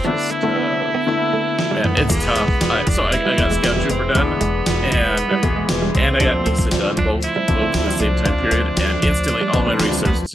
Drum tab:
CC |----------------|x---------------|----------------|----------------|
HH |----------------|x-x-x-x-x-x-x-x-|x-x-x-x-x-x-x-x-|x-x-x-x-x-x-x-x-|
TB |----------------|----x-------x---|----x-------x---|----x-------x---|
SD |------------o---|----o-------o---|----o-------o---|----o-------o---|
T2 |--------------o-|----------------|----------------|----------------|
FT |---------------o|----------------|----------------|----------------|
BD |----------------|o--o--o---o-----|o-----o---o---o-|o--o--o---o-----|

CC |----------------|
HH |x-x-x-x-x-x-x-x-|
TB |----x-------x---|
SD |----o-------o---|
T2 |----------------|
FT |----------------|
BD |o-----o---o---o-|